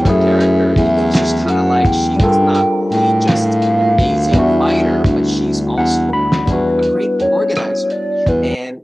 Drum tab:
HH |x-x-x-x-x-x-|x-x-x-x-x-x-|x-x-x-------|x-x-x-x-x-x-|
SD |------o-----|------o-----|-----------o|------r-----|
BD |o---o-----o-|o---------o-|o---o-------|o---------o-|